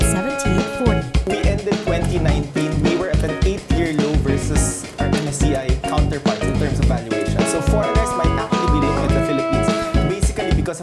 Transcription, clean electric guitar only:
0.01 E4 G#4 C#5 E5
0.17 muted clean electric guitar stroke
0.28 muted clean electric guitar stroke
0.45 E4 G#4 C#5 F#5
0.58 muted clean electric guitar stroke
0.86 E4 G#4 C#5 F#5
1.01 muted clean electric guitar stroke
1.16 muted clean electric guitar stroke
1.30 E4 G#4 C#5 F#5
1.43 muted clean electric guitar stroke
1.59 muted clean electric guitar stroke
1.72 muted clean electric guitar stroke
1.87 E4 G#4 C#5 E5
2.00 muted clean electric guitar stroke
2.16 muted clean electric guitar stroke
2.56 C#4 F#4 A#4 D#5
2.84 C#4 F#4 A#4 D#5
3.13 muted clean electric guitar stroke
3.29 C#4 F#4 A#4 D#5
3.57 muted clean electric guitar stroke
3.70 C#4 F#4 A#4 F5
3.85 muted clean electric guitar stroke
4.14 muted clean electric guitar stroke
4.28 C#4 F#4 A#4 D#5
4.43 muted clean electric guitar stroke
4.55 C#4 F#4 A#4 D#5
4.70 muted clean electric guitar stroke
4.83 muted clean electric guitar stroke
4.99 C#4 F#4 A#4 F5
5.14 muted clean electric guitar stroke
5.42 C#4 F#4 A#4 F5
5.56 muted clean electric guitar stroke
5.70 muted clean electric guitar stroke
5.84 C#4 F#4 A#4 F5
5.97 muted clean electric guitar stroke
6.13 muted clean electric guitar stroke
6.26 muted clean electric guitar stroke
6.41 C#4 F#4 A#4 D#5
6.55 muted clean electric guitar stroke
6.70 muted clean electric guitar stroke
7.11 E4 G#4 C#5 E5
7.40 E4 G#4 C#5 E5
7.69 muted clean electric guitar stroke
7.84 E4 G#4 C#5 E5
8.12 muted clean electric guitar stroke
8.24 E4 G#4 C#5 F#5
8.40 muted clean electric guitar stroke
8.68 muted clean electric guitar stroke
8.81 E4 G#4 C#5 E5
8.97 muted clean electric guitar stroke
9.10 E4 G#4 C#5 E5
9.25 muted clean electric guitar stroke
9.39 muted clean electric guitar stroke
9.53 E4 G#4 C#5 F#5
9.68 muted clean electric guitar stroke
9.95 E4 G#4 C#5 F#5
10.11 muted clean electric guitar stroke
10.24 muted clean electric guitar stroke
10.39 E4 G#4 C#5 F#5

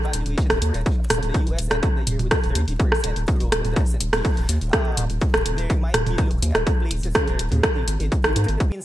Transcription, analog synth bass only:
0.13 D#1
0.26 D#1
0.50 D#1
0.62 D#2
0.74 D#1
1.10 D#1
1.23 D#1
1.47 D#1
1.59 D#1
1.71 D#1
2.07 D#1
2.19 D#1
2.44 D#1
2.55 D#2
2.68 D#1
3.04 D#1
3.16 D#1
3.40 D#1
3.52 D#1
3.65 D#1
4.01 D#1
4.13 D#1
4.37 D#1
4.49 D#2
4.61 D#1
4.97 D#1
5.10 D#1
5.34 D#1
5.46 D#1
5.58 D#1
5.94 D#1
6.06 D#1
6.31 D#1
6.42 D#2
6.55 D#1
6.91 D#1
7.03 D#1
7.27 D#1
7.39 D#1
7.52 D#2
7.88 G#1
8.00 G#1
8.24 G#1
8.36 G#2
8.48 G#1

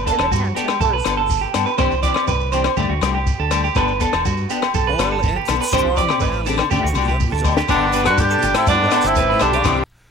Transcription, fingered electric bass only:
Already playing: G1
0.19 E1
0.32 G2
0.81 B1
1.06 G1
1.55 G2
1.79 C2
1.92 C2
2.28 C2
2.77 D2
2.89 D2
3.01 C2
3.39 D2
3.76 G1
4.13 E1
4.26 G2
4.75 B1
4.99 G1
5.48 B1
5.73 C2
5.85 C2
6.22 A1
6.72 D2
6.84 D2
6.95 C2
7.32 D2
7.69 G1
8.06 G2
8.43 G1
8.67 G2
9.04 G1
9.41 B1
9.65 C2

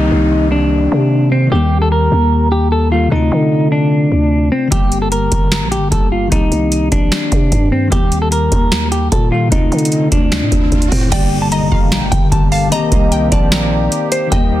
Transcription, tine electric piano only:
Already playing: D#3 A#3 C4 G4
1.47 D#3 G3
1.53 A#3 G4
2.90 D#3 G3 A#3
2.94 A4
3.08 C3 A3
3.13 C4 F4
4.68 D3 G3
4.73 A#3 G4
5.90 D3 G3 A#3 G4
6.27 D#3 A#3
6.33 C4 G4
7.87 D#3 G3
7.93 A#3 G4
9.30 D#3 G3 A#3
9.34 A4
9.48 C3 A3
9.53 C4 F4
11.08 D3 G3
11.13 A#3 G4
12.30 D3 G3 A#3
12.34 G4
12.67 D#3 A#3
12.73 C4 G4
14.27 D#3 G3
14.33 A#3 G4

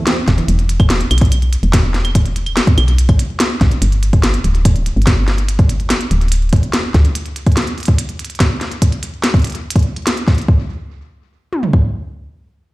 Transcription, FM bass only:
0.28 E1
0.48 E1
1.11 B1
1.63 E1
2.78 B1
3.61 B1
3.82 G1
4.44 D1
4.96 G1
6.11 D1
6.94 D2

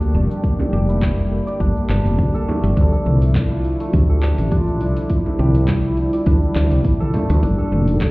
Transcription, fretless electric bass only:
Already playing: D2
0.15 F1
0.73 F1
1.60 G1
1.89 G1
2.05 F1
2.19 D2
2.64 G1
2.77 D2
3.06 C2
3.93 D2
4.38 A1
4.81 C2
5.39 C2
6.26 D2
6.56 D2
6.72 C2
6.85 A1
7.30 D2
7.43 G1
7.72 F1

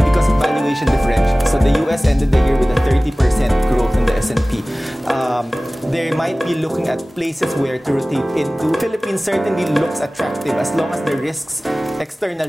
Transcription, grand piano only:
0.00 A3 C4 D4 F4
0.44 A3 C4 D4 F4
0.87 A3 C4 D4 F4
1.16 A3 C4 D4 F4
1.60 A3 C4 D4 F4
2.33 A3 C4 E4 F#4
2.77 A3 C4 E4 F#4
3.20 A3 C4 E4 F#4
3.49 A3 C4 E4 F#4
3.94 A3 C4 E4 F#4
4.66 C3 B3 D4 E4 G4
5.10 C3 B3 D4 E4 G4
5.53 C3 B3 D4 E4 G4
5.82 C3 B3 D4 E4 G4
6.26 C3 B3 D4 E4 G4
6.69 F2 A3 C4 E4 G4
7.43 F2 A3 C4 E4 G4
7.86 F2 A3 C4 E4 G4
8.15 F2 A3 C4 E4 G4
8.59 F2 A3 C4 E4 G4
9.32 G2 A3 C4 D4 F4
9.76 G2 A3 C4 D4 F4
10.19 G2 A3 C4 D4 F4
10.48 G2 A3 C4 D4 F4
10.93 G2 A3 C4 D4 F4
11.65 D3 A3 C4 E4 F#4

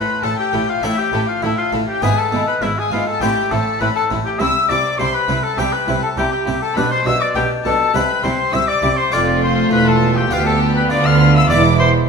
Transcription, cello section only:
0.23 A2
0.54 A2
0.84 A2
1.14 A2
1.43 A2
1.73 A2
2.02 G#2
2.32 G#2
2.63 G#2
2.93 G#2
3.22 A2
3.52 A2
3.82 A2
4.11 A2
4.41 C3
4.70 C3
5.00 C3
5.29 C3
5.58 C3
5.88 C3
6.17 C3
6.47 C3
6.77 B2
7.06 B2
7.36 B2
7.65 B2
7.94 C3
8.24 C3
8.54 C3
8.83 C3
9.12 F2
9.72 E2
10.32 D2
10.91 D3
11.50 E2

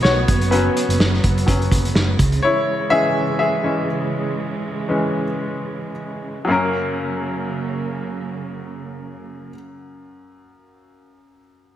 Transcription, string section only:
Already playing: D#3 F#3 B3
0.29 C#3 F#3
2.20 E3 G#3
6.48 C#3 F#3 A#3

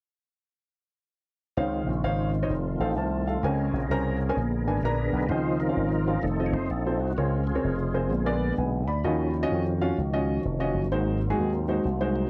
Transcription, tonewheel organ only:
1.57 D#3 C4 C#4 F4
2.50 A3 C4
3.43 C#4 G#4 A#4
4.36 D3 B3
4.83 D4 G#4 B4
5.29 D#3 F3 C4 D#4 F4 C5
5.60 D#4 F4 A#4
6.22 D#3 A3 C4 D#4 A4
6.46 C#5
6.54 C5
6.70 A4
7.00 F#4
7.17 C#3 G#3 C4 F4 G#4
7.47 C4 F4 G#4
8.10 D3 G#3 B3
9.04 D#3 F3 C#4
10.92 F#3 A#3 C4
12.15 F#3 A#3 C4

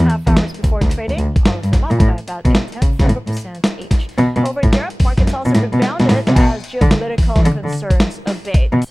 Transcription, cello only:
0.27 E2
0.64 D2
0.82 D2
1.09 D2
1.18 D2
1.45 G2
1.63 G2
1.90 A#2
2.00 A2
2.45 B2
2.82 C#3
3.00 C#3
3.09 A2
3.27 A2
4.18 B2
4.36 B2
4.63 A2
5.00 F#2
5.18 F#2
5.46 B2
5.55 A2
5.73 B2
6.00 B2
6.10 A2
6.28 C3
6.36 B2
6.81 D3
7.18 E3
7.36 E3
7.46 D3
7.64 D3
8.73 B2

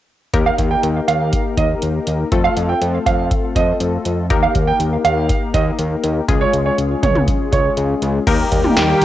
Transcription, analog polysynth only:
0.34 A#3 D#4 G4 A#4
2.32 A3 C4 F4 A4
4.30 A#3 D#4 G4 A#4
6.28 G#3 C#4 F4 G#4
8.27 A#3 D#4 G4 A#4

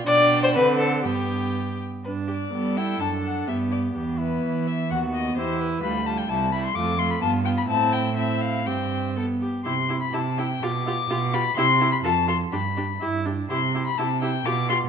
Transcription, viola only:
0.07 D4
0.55 C4
1.04 B3
2.05 D4
2.53 B3
2.77 E4
3.00 D4
3.47 B3
3.95 B3
4.90 B3
5.38 E4
5.83 G3
6.07 G3
6.30 G3
6.53 G3
6.76 A3
7.00 A3
7.23 B3
7.46 B3
7.70 C4
8.17 C4
8.66 C4
9.16 B3
9.66 E4
9.89 E4
10.13 E4
10.38 E4
10.63 F4
10.87 F4
11.10 F4
11.34 F4
11.57 E4
11.81 E4
12.04 F4
12.28 F4
12.53 D4
12.77 D4
13.01 E4
13.26 D4
13.50 E4
13.74 E4
13.98 E4
14.22 E4
14.46 F4
14.69 F4

